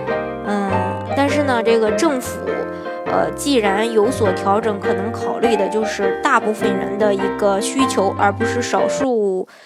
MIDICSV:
0, 0, Header, 1, 5, 480
1, 0, Start_track
1, 0, Tempo, 592885
1, 1514, Time_signature, 4, 2, 24, 8
1, 7320, End_track
2, 0, Start_track
2, 0, Title_t, "Ukulele"
2, 0, Program_c, 0, 24
2, 83, Note_on_c, 0, 75, 70
2, 87, Note_on_c, 0, 79, 97
2, 526, Note_off_c, 0, 75, 0
2, 574, Note_off_c, 0, 79, 0
2, 579, Note_on_c, 0, 75, 87
2, 586, Note_on_c, 0, 81, 104
2, 853, Note_off_c, 0, 75, 0
2, 885, Note_on_c, 0, 75, 63
2, 886, Note_off_c, 0, 81, 0
2, 898, Note_on_c, 0, 79, 90
2, 929, Note_off_c, 0, 75, 0
2, 939, Note_off_c, 0, 79, 0
2, 1049, Note_on_c, 0, 70, 65
2, 1059, Note_on_c, 0, 74, 85
2, 1328, Note_off_c, 0, 70, 0
2, 1362, Note_off_c, 0, 74, 0
2, 1366, Note_on_c, 0, 72, 70
2, 1370, Note_on_c, 0, 75, 74
2, 1410, Note_off_c, 0, 75, 0
2, 1411, Note_off_c, 0, 72, 0
2, 1541, Note_on_c, 0, 72, 69
2, 1551, Note_on_c, 0, 77, 79
2, 1976, Note_off_c, 0, 72, 0
2, 1980, Note_off_c, 0, 77, 0
2, 3280, Note_on_c, 0, 72, 49
2, 3288, Note_on_c, 0, 75, 63
2, 3433, Note_off_c, 0, 72, 0
2, 3449, Note_off_c, 0, 75, 0
2, 3449, Note_on_c, 0, 70, 65
2, 3453, Note_on_c, 0, 75, 82
2, 3542, Note_off_c, 0, 75, 0
2, 3542, Note_on_c, 0, 74, 82
2, 3889, Note_off_c, 0, 70, 0
2, 3923, Note_off_c, 0, 74, 0
2, 3932, Note_on_c, 0, 74, 66
2, 3936, Note_on_c, 0, 79, 80
2, 4370, Note_off_c, 0, 74, 0
2, 4398, Note_off_c, 0, 79, 0
2, 4401, Note_on_c, 0, 81, 109
2, 4410, Note_on_c, 0, 77, 91
2, 4687, Note_off_c, 0, 77, 0
2, 4709, Note_off_c, 0, 81, 0
2, 4712, Note_on_c, 0, 79, 72
2, 4717, Note_on_c, 0, 75, 67
2, 4757, Note_off_c, 0, 79, 0
2, 4761, Note_off_c, 0, 75, 0
2, 5196, Note_on_c, 0, 77, 68
2, 5199, Note_on_c, 0, 74, 48
2, 5349, Note_off_c, 0, 74, 0
2, 5354, Note_on_c, 0, 76, 79
2, 5366, Note_off_c, 0, 77, 0
2, 5374, Note_on_c, 0, 72, 70
2, 5810, Note_off_c, 0, 72, 0
2, 5821, Note_on_c, 0, 82, 95
2, 5847, Note_off_c, 0, 76, 0
2, 5854, Note_on_c, 0, 79, 72
2, 6290, Note_off_c, 0, 79, 0
2, 6303, Note_off_c, 0, 82, 0
2, 6306, Note_on_c, 0, 84, 108
2, 6325, Note_on_c, 0, 79, 83
2, 6604, Note_off_c, 0, 79, 0
2, 6624, Note_off_c, 0, 84, 0
2, 6633, Note_on_c, 0, 82, 73
2, 6644, Note_on_c, 0, 79, 64
2, 6677, Note_off_c, 0, 82, 0
2, 6687, Note_off_c, 0, 79, 0
2, 7119, Note_on_c, 0, 74, 95
2, 7120, Note_on_c, 0, 69, 58
2, 7320, Note_off_c, 0, 69, 0
2, 7320, Note_off_c, 0, 74, 0
2, 7320, End_track
3, 0, Start_track
3, 0, Title_t, "Ukulele"
3, 0, Program_c, 1, 24
3, 55, Note_on_c, 1, 70, 70
3, 60, Note_on_c, 1, 63, 81
3, 65, Note_on_c, 1, 67, 85
3, 67, Note_on_c, 1, 72, 87
3, 355, Note_off_c, 1, 72, 0
3, 364, Note_off_c, 1, 67, 0
3, 364, Note_on_c, 1, 72, 56
3, 371, Note_off_c, 1, 63, 0
3, 371, Note_off_c, 1, 70, 0
3, 374, Note_on_c, 1, 67, 54
3, 380, Note_on_c, 1, 63, 44
3, 538, Note_off_c, 1, 63, 0
3, 544, Note_on_c, 1, 70, 62
3, 545, Note_off_c, 1, 72, 0
3, 547, Note_off_c, 1, 67, 0
3, 547, Note_on_c, 1, 63, 68
3, 557, Note_on_c, 1, 67, 69
3, 563, Note_on_c, 1, 72, 69
3, 1017, Note_off_c, 1, 70, 0
3, 1027, Note_off_c, 1, 67, 0
3, 1027, Note_on_c, 1, 70, 72
3, 1030, Note_off_c, 1, 63, 0
3, 1031, Note_off_c, 1, 72, 0
3, 1034, Note_on_c, 1, 63, 76
3, 1034, Note_on_c, 1, 72, 73
3, 1037, Note_on_c, 1, 67, 84
3, 1330, Note_off_c, 1, 72, 0
3, 1337, Note_off_c, 1, 70, 0
3, 1338, Note_off_c, 1, 67, 0
3, 1340, Note_on_c, 1, 72, 51
3, 1341, Note_off_c, 1, 63, 0
3, 1347, Note_on_c, 1, 67, 47
3, 1351, Note_on_c, 1, 63, 42
3, 1504, Note_off_c, 1, 63, 0
3, 1507, Note_off_c, 1, 72, 0
3, 1508, Note_off_c, 1, 67, 0
3, 1509, Note_on_c, 1, 69, 76
3, 1512, Note_on_c, 1, 65, 85
3, 1514, Note_on_c, 1, 63, 76
3, 1516, Note_on_c, 1, 72, 83
3, 1812, Note_off_c, 1, 72, 0
3, 1818, Note_off_c, 1, 69, 0
3, 1820, Note_off_c, 1, 65, 0
3, 1821, Note_off_c, 1, 63, 0
3, 1822, Note_on_c, 1, 72, 54
3, 1831, Note_on_c, 1, 65, 43
3, 1841, Note_on_c, 1, 63, 39
3, 1993, Note_off_c, 1, 63, 0
3, 1995, Note_off_c, 1, 65, 0
3, 1995, Note_off_c, 1, 72, 0
3, 1995, Note_on_c, 1, 69, 76
3, 2002, Note_on_c, 1, 63, 80
3, 2005, Note_on_c, 1, 65, 72
3, 2010, Note_on_c, 1, 72, 86
3, 2298, Note_off_c, 1, 72, 0
3, 2302, Note_off_c, 1, 69, 0
3, 2305, Note_off_c, 1, 63, 0
3, 2306, Note_off_c, 1, 65, 0
3, 2307, Note_on_c, 1, 72, 64
3, 2315, Note_on_c, 1, 65, 53
3, 2323, Note_on_c, 1, 63, 48
3, 2469, Note_off_c, 1, 63, 0
3, 2475, Note_off_c, 1, 65, 0
3, 2477, Note_on_c, 1, 69, 65
3, 2478, Note_off_c, 1, 72, 0
3, 2478, Note_on_c, 1, 63, 71
3, 2485, Note_on_c, 1, 65, 69
3, 2490, Note_on_c, 1, 72, 81
3, 2938, Note_off_c, 1, 69, 0
3, 2946, Note_off_c, 1, 63, 0
3, 2948, Note_on_c, 1, 69, 78
3, 2954, Note_off_c, 1, 72, 0
3, 2955, Note_on_c, 1, 63, 97
3, 2956, Note_off_c, 1, 65, 0
3, 2959, Note_on_c, 1, 65, 90
3, 2964, Note_on_c, 1, 72, 93
3, 3248, Note_off_c, 1, 72, 0
3, 3258, Note_off_c, 1, 69, 0
3, 3258, Note_on_c, 1, 72, 44
3, 3260, Note_off_c, 1, 65, 0
3, 3261, Note_off_c, 1, 63, 0
3, 3270, Note_on_c, 1, 65, 44
3, 3273, Note_on_c, 1, 63, 40
3, 3433, Note_off_c, 1, 72, 0
3, 3434, Note_off_c, 1, 65, 0
3, 3437, Note_off_c, 1, 63, 0
3, 3438, Note_on_c, 1, 67, 70
3, 3441, Note_on_c, 1, 62, 69
3, 3443, Note_on_c, 1, 65, 78
3, 3448, Note_on_c, 1, 70, 72
3, 3730, Note_off_c, 1, 70, 0
3, 3732, Note_off_c, 1, 65, 0
3, 3740, Note_on_c, 1, 70, 50
3, 3741, Note_on_c, 1, 65, 49
3, 3743, Note_off_c, 1, 67, 0
3, 3744, Note_off_c, 1, 62, 0
3, 3753, Note_on_c, 1, 62, 41
3, 3902, Note_off_c, 1, 62, 0
3, 3910, Note_off_c, 1, 65, 0
3, 3910, Note_on_c, 1, 67, 71
3, 3912, Note_on_c, 1, 62, 84
3, 3913, Note_off_c, 1, 70, 0
3, 3920, Note_on_c, 1, 65, 84
3, 3923, Note_on_c, 1, 70, 85
3, 4205, Note_off_c, 1, 70, 0
3, 4212, Note_off_c, 1, 65, 0
3, 4214, Note_on_c, 1, 70, 52
3, 4219, Note_off_c, 1, 62, 0
3, 4219, Note_off_c, 1, 67, 0
3, 4221, Note_on_c, 1, 65, 53
3, 4227, Note_on_c, 1, 62, 50
3, 4387, Note_off_c, 1, 62, 0
3, 4389, Note_on_c, 1, 67, 55
3, 4390, Note_off_c, 1, 70, 0
3, 4394, Note_off_c, 1, 65, 0
3, 4397, Note_on_c, 1, 62, 59
3, 4403, Note_on_c, 1, 65, 60
3, 4404, Note_on_c, 1, 70, 60
3, 4864, Note_off_c, 1, 67, 0
3, 4867, Note_off_c, 1, 62, 0
3, 4867, Note_on_c, 1, 67, 80
3, 4871, Note_off_c, 1, 65, 0
3, 4877, Note_off_c, 1, 70, 0
3, 4877, Note_on_c, 1, 62, 80
3, 4880, Note_on_c, 1, 70, 93
3, 4881, Note_on_c, 1, 65, 82
3, 5170, Note_off_c, 1, 70, 0
3, 5176, Note_off_c, 1, 67, 0
3, 5179, Note_off_c, 1, 65, 0
3, 5180, Note_on_c, 1, 70, 43
3, 5181, Note_off_c, 1, 62, 0
3, 5189, Note_on_c, 1, 65, 45
3, 5196, Note_on_c, 1, 62, 43
3, 5351, Note_on_c, 1, 67, 72
3, 5353, Note_off_c, 1, 62, 0
3, 5353, Note_off_c, 1, 70, 0
3, 5356, Note_on_c, 1, 60, 71
3, 5357, Note_off_c, 1, 65, 0
3, 5363, Note_on_c, 1, 64, 84
3, 5364, Note_on_c, 1, 70, 80
3, 5656, Note_off_c, 1, 70, 0
3, 5658, Note_off_c, 1, 67, 0
3, 5660, Note_off_c, 1, 60, 0
3, 5660, Note_off_c, 1, 64, 0
3, 5666, Note_on_c, 1, 70, 58
3, 5670, Note_on_c, 1, 64, 46
3, 5679, Note_on_c, 1, 60, 42
3, 5821, Note_off_c, 1, 60, 0
3, 5827, Note_on_c, 1, 67, 80
3, 5829, Note_off_c, 1, 64, 0
3, 5831, Note_on_c, 1, 60, 77
3, 5833, Note_off_c, 1, 70, 0
3, 5839, Note_on_c, 1, 64, 75
3, 5843, Note_on_c, 1, 70, 78
3, 6128, Note_off_c, 1, 70, 0
3, 6132, Note_off_c, 1, 64, 0
3, 6135, Note_off_c, 1, 67, 0
3, 6137, Note_on_c, 1, 70, 58
3, 6138, Note_off_c, 1, 60, 0
3, 6142, Note_on_c, 1, 64, 51
3, 6154, Note_on_c, 1, 60, 46
3, 6305, Note_off_c, 1, 60, 0
3, 6308, Note_on_c, 1, 67, 50
3, 6311, Note_off_c, 1, 70, 0
3, 6313, Note_off_c, 1, 64, 0
3, 6314, Note_on_c, 1, 60, 66
3, 6324, Note_on_c, 1, 70, 66
3, 6325, Note_on_c, 1, 64, 65
3, 6797, Note_off_c, 1, 64, 0
3, 6797, Note_off_c, 1, 70, 0
3, 6798, Note_off_c, 1, 67, 0
3, 6800, Note_off_c, 1, 60, 0
3, 6801, Note_on_c, 1, 67, 83
3, 6803, Note_on_c, 1, 60, 77
3, 6809, Note_on_c, 1, 64, 92
3, 6813, Note_on_c, 1, 70, 90
3, 7092, Note_off_c, 1, 70, 0
3, 7100, Note_off_c, 1, 64, 0
3, 7101, Note_on_c, 1, 70, 50
3, 7102, Note_off_c, 1, 67, 0
3, 7103, Note_off_c, 1, 60, 0
3, 7110, Note_on_c, 1, 64, 44
3, 7119, Note_on_c, 1, 60, 39
3, 7272, Note_off_c, 1, 70, 0
3, 7276, Note_off_c, 1, 64, 0
3, 7281, Note_off_c, 1, 60, 0
3, 7284, Note_on_c, 1, 67, 69
3, 7286, Note_on_c, 1, 63, 83
3, 7288, Note_on_c, 1, 69, 80
3, 7293, Note_on_c, 1, 74, 81
3, 7320, Note_off_c, 1, 63, 0
3, 7320, Note_off_c, 1, 67, 0
3, 7320, Note_off_c, 1, 69, 0
3, 7320, Note_off_c, 1, 74, 0
3, 7320, End_track
4, 0, Start_track
4, 0, Title_t, "Steel-string acoustic guitar"
4, 0, Program_c, 2, 25
4, 80, Note_on_c, 2, 58, 81
4, 525, Note_off_c, 2, 58, 0
4, 562, Note_on_c, 2, 60, 80
4, 843, Note_off_c, 2, 60, 0
4, 862, Note_on_c, 2, 58, 84
4, 909, Note_off_c, 2, 58, 0
4, 1041, Note_on_c, 2, 55, 76
4, 1323, Note_off_c, 2, 55, 0
4, 1345, Note_on_c, 2, 55, 72
4, 1391, Note_off_c, 2, 55, 0
4, 1519, Note_on_c, 2, 57, 76
4, 1964, Note_off_c, 2, 57, 0
4, 3269, Note_on_c, 2, 55, 59
4, 3426, Note_off_c, 2, 55, 0
4, 3438, Note_on_c, 2, 53, 74
4, 3883, Note_off_c, 2, 53, 0
4, 3913, Note_on_c, 2, 58, 78
4, 4361, Note_off_c, 2, 58, 0
4, 4388, Note_on_c, 2, 62, 83
4, 4675, Note_off_c, 2, 62, 0
4, 4702, Note_on_c, 2, 58, 74
4, 4748, Note_off_c, 2, 58, 0
4, 5162, Note_on_c, 2, 57, 58
4, 5328, Note_off_c, 2, 57, 0
4, 5331, Note_on_c, 2, 55, 78
4, 5788, Note_off_c, 2, 55, 0
4, 5809, Note_on_c, 2, 64, 85
4, 6267, Note_off_c, 2, 64, 0
4, 6298, Note_on_c, 2, 64, 89
4, 6589, Note_off_c, 2, 64, 0
4, 6609, Note_on_c, 2, 62, 76
4, 6657, Note_off_c, 2, 62, 0
4, 7100, Note_on_c, 2, 53, 73
4, 7320, Note_off_c, 2, 53, 0
4, 7320, End_track
5, 0, Start_track
5, 0, Title_t, "Upright bass"
5, 0, Program_c, 3, 32
5, 0, Note_on_c, 3, 36, 84
5, 327, Note_off_c, 3, 36, 0
5, 555, Note_on_c, 3, 43, 93
5, 1179, Note_off_c, 3, 43, 0
5, 1510, Note_on_c, 3, 41, 88
5, 1711, Note_off_c, 3, 41, 0
5, 1814, Note_on_c, 3, 41, 84
5, 2241, Note_off_c, 3, 41, 0
5, 2475, Note_on_c, 3, 36, 84
5, 2986, Note_off_c, 3, 36, 0
5, 3261, Note_on_c, 3, 33, 81
5, 3339, Note_off_c, 3, 33, 0
5, 3343, Note_on_c, 3, 31, 81
5, 3423, Note_off_c, 3, 31, 0
5, 3426, Note_on_c, 3, 43, 92
5, 3628, Note_off_c, 3, 43, 0
5, 3736, Note_on_c, 3, 43, 80
5, 4162, Note_off_c, 3, 43, 0
5, 4385, Note_on_c, 3, 38, 91
5, 5011, Note_off_c, 3, 38, 0
5, 5342, Note_on_c, 3, 36, 94
5, 5544, Note_off_c, 3, 36, 0
5, 5654, Note_on_c, 3, 36, 72
5, 6079, Note_off_c, 3, 36, 0
5, 6307, Note_on_c, 3, 43, 93
5, 6931, Note_off_c, 3, 43, 0
5, 7263, Note_on_c, 3, 41, 90
5, 7320, Note_off_c, 3, 41, 0
5, 7320, End_track
0, 0, End_of_file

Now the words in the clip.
嗯，但是呢，这个政府呃既然有所调整，可能考虑的就是大部分人的一个需求，而不是少数